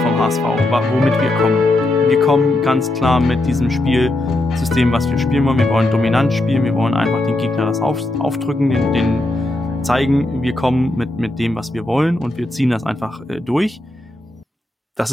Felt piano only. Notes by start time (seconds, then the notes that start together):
Already playing: E3 B3
0.17 G#4
0.59 A2
0.99 E3
1.39 E4
1.81 C#4
2.63 E4
3.03 E2
3.45 C#3
3.85 E3
4.27 E2
4.71 B2
5.14 D3
5.59 A2
6.05 E3
6.54 C#4
7.06 A4
7.58 E4
8.14 C#4
8.70 A1 E2
8.75 E3 A3
8.82 C#4 A4